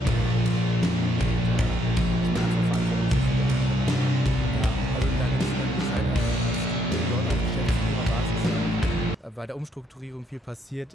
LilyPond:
<<
  \new Staff \with { instrumentName = "Distorted electric guitar" } { \clef bass \time 4/4 \key bes \lydian \tempo 4 = 79 <bes, f bes>2~ <bes, f bes>8 <bes, f bes>8 <bes, f bes>4 | <c g c'>2~ <c g c'>8 <c g c'>8 <c g c'>4 | <bes, f bes>2 <a, e a>4. <f, c f>8 | }
  \new Staff \with { instrumentName = "Distorted electric guitar" } { \clef bass \time 4/4 \key bes \lydian <bes, f bes>2 <bes, f bes>2 | <c g c'>2 <c g c'>2 | <bes, f bes>2 <a, e a>4. <f, c f>8 | }
  \new Staff \with { instrumentName = "Distorted electric guitar" } { \clef bass \time 4/4 \key bes \lydian <bes, f bes>4. <bes, f bes>2~ <bes, f bes>8 | <c g c'>4. <c g c'>2~ <c g c'>8 | <bes, f bes>4. <bes, f bes>8 <a, e a>4. <f, c f>8 | }
  \new Staff \with { instrumentName = "Picked electric bass" } { \clef bass \time 4/4 \key bes \lydian bes,,8 bes,,8 f,8 bes,,8 bes,,8 bes,,8 bes,,8 bes,,8 | c,8 c,8 g,8 c,8 c,8 c,8 c,8 c,8 | bes,,8 bes,,8 f,8 bes,,8 a,,8 a,,8 a,,8 a,,8 | }
  \new DrumStaff \with { instrumentName = "Drums" } \drummode { \time 4/4 <bd cymr>8 cymr8 <cymr sn>8 <bd cymr>8 <bd cymr>8 <bd cymr>8 <cymr sn>8 cymr8 | <bd cymr>8 cymr8 <cymr sn>8 <bd cymr sn>8 <bd cymr>8 <bd cymr>8 <cymr sn>8 sn16 tomfh16 | <cymc bd>8 cymr8 <cymr sn>8 <bd cymr sn>8 <bd cymr>8 <bd cymr>8 <cymr sn>8 <bd cymr>8 | }
>>